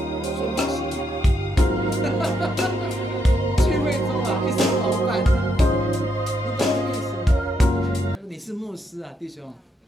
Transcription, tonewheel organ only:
0, 0, Header, 1, 2, 480
1, 0, Start_track
1, 0, Tempo, 669643
1, 1131, Time_signature, 6, 3, 24, 8
1, 5843, End_track
2, 0, Start_track
2, 0, Title_t, "Tonewheel organ"
2, 0, Program_c, 0, 16
2, 0, Note_on_c, 0, 55, 48
2, 0, Note_on_c, 0, 61, 40
2, 0, Note_on_c, 0, 63, 60
2, 0, Note_on_c, 0, 65, 50
2, 0, Note_on_c, 0, 70, 84
2, 122, Note_on_c, 0, 71, 63
2, 140, Note_off_c, 0, 70, 0
2, 142, Note_off_c, 0, 63, 0
2, 168, Note_on_c, 0, 72, 80
2, 172, Note_off_c, 0, 71, 0
2, 379, Note_off_c, 0, 55, 0
2, 381, Note_off_c, 0, 61, 0
2, 383, Note_off_c, 0, 65, 0
2, 412, Note_on_c, 0, 67, 52
2, 416, Note_on_c, 0, 65, 54
2, 416, Note_on_c, 0, 73, 75
2, 417, Note_off_c, 0, 72, 0
2, 865, Note_off_c, 0, 73, 0
2, 1102, Note_off_c, 0, 67, 0
2, 1104, Note_off_c, 0, 65, 0
2, 1121, Note_on_c, 0, 54, 44
2, 1128, Note_on_c, 0, 58, 42
2, 1128, Note_on_c, 0, 60, 41
2, 1129, Note_on_c, 0, 70, 69
2, 1133, Note_on_c, 0, 63, 50
2, 1133, Note_on_c, 0, 77, 48
2, 1580, Note_off_c, 0, 70, 0
2, 1610, Note_on_c, 0, 68, 61
2, 1718, Note_off_c, 0, 68, 0
2, 1816, Note_off_c, 0, 54, 0
2, 1820, Note_off_c, 0, 58, 0
2, 1820, Note_off_c, 0, 60, 0
2, 1822, Note_off_c, 0, 63, 0
2, 1822, Note_off_c, 0, 77, 0
2, 1854, Note_on_c, 0, 58, 46
2, 1855, Note_on_c, 0, 66, 64
2, 1859, Note_on_c, 0, 60, 50
2, 2303, Note_off_c, 0, 66, 0
2, 2331, Note_on_c, 0, 70, 72
2, 2543, Note_off_c, 0, 58, 0
2, 2545, Note_off_c, 0, 60, 0
2, 2563, Note_on_c, 0, 54, 43
2, 2568, Note_on_c, 0, 58, 41
2, 2569, Note_on_c, 0, 63, 54
2, 2572, Note_on_c, 0, 66, 56
2, 2573, Note_on_c, 0, 72, 76
2, 2575, Note_on_c, 0, 60, 51
2, 2577, Note_off_c, 0, 70, 0
2, 3040, Note_off_c, 0, 66, 0
2, 3041, Note_off_c, 0, 72, 0
2, 3049, Note_on_c, 0, 66, 61
2, 3049, Note_on_c, 0, 72, 57
2, 3057, Note_on_c, 0, 75, 81
2, 3260, Note_off_c, 0, 63, 0
2, 3740, Note_off_c, 0, 66, 0
2, 3740, Note_off_c, 0, 72, 0
2, 3770, Note_on_c, 0, 77, 83
2, 3794, Note_off_c, 0, 75, 0
2, 3977, Note_off_c, 0, 54, 0
2, 3979, Note_off_c, 0, 58, 0
2, 3983, Note_off_c, 0, 60, 0
2, 3998, Note_on_c, 0, 53, 42
2, 4000, Note_on_c, 0, 51, 47
2, 4007, Note_on_c, 0, 61, 50
2, 4009, Note_on_c, 0, 72, 58
2, 4011, Note_on_c, 0, 75, 80
2, 4017, Note_off_c, 0, 77, 0
2, 4323, Note_off_c, 0, 53, 0
2, 4324, Note_off_c, 0, 51, 0
2, 4327, Note_off_c, 0, 61, 0
2, 5181, Note_off_c, 0, 72, 0
2, 5182, Note_off_c, 0, 75, 0
2, 5208, Note_on_c, 0, 61, 50
2, 5210, Note_on_c, 0, 70, 87
2, 5210, Note_on_c, 0, 77, 52
2, 5438, Note_on_c, 0, 54, 46
2, 5443, Note_on_c, 0, 56, 45
2, 5447, Note_on_c, 0, 58, 54
2, 5661, Note_off_c, 0, 70, 0
2, 5843, Note_off_c, 0, 54, 0
2, 5843, Note_off_c, 0, 56, 0
2, 5843, Note_off_c, 0, 58, 0
2, 5843, Note_off_c, 0, 61, 0
2, 5843, Note_off_c, 0, 77, 0
2, 5843, End_track
0, 0, End_of_file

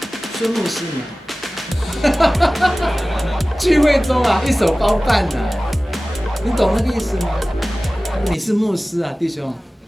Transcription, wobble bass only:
0, 0, Header, 1, 2, 480
1, 0, Start_track
1, 0, Tempo, 422535
1, 28, Time_signature, 4, 2, 24, 8
1, 9475, End_track
2, 0, Start_track
2, 0, Title_t, "Wobble bass"
2, 0, Program_c, 0, 39
2, 1949, Note_on_c, 0, 38, 94
2, 2170, Note_off_c, 0, 38, 0
2, 2188, Note_on_c, 0, 33, 93
2, 2649, Note_off_c, 0, 33, 0
2, 2668, Note_on_c, 0, 38, 98
2, 3129, Note_off_c, 0, 38, 0
2, 3148, Note_on_c, 0, 33, 102
2, 3849, Note_off_c, 0, 33, 0
2, 3868, Note_on_c, 0, 38, 94
2, 4089, Note_off_c, 0, 38, 0
2, 4109, Note_on_c, 0, 33, 98
2, 4570, Note_off_c, 0, 33, 0
2, 4589, Note_on_c, 0, 38, 97
2, 5050, Note_off_c, 0, 38, 0
2, 5069, Note_on_c, 0, 38, 93
2, 5290, Note_off_c, 0, 38, 0
2, 5309, Note_on_c, 0, 33, 102
2, 5411, Note_off_c, 0, 33, 0
2, 5431, Note_on_c, 0, 28, 91
2, 5770, Note_off_c, 0, 28, 0
2, 5788, Note_on_c, 0, 38, 96
2, 6010, Note_off_c, 0, 38, 0
2, 6029, Note_on_c, 0, 33, 92
2, 6490, Note_off_c, 0, 33, 0
2, 6508, Note_on_c, 0, 38, 93
2, 6970, Note_off_c, 0, 38, 0
2, 6988, Note_on_c, 0, 33, 99
2, 7690, Note_off_c, 0, 33, 0
2, 7708, Note_on_c, 0, 38, 96
2, 7929, Note_off_c, 0, 38, 0
2, 7949, Note_on_c, 0, 33, 92
2, 8410, Note_off_c, 0, 33, 0
2, 8429, Note_on_c, 0, 29, 99
2, 8531, Note_off_c, 0, 29, 0
2, 8551, Note_on_c, 0, 33, 100
2, 9475, Note_off_c, 0, 33, 0
2, 9475, End_track
0, 0, End_of_file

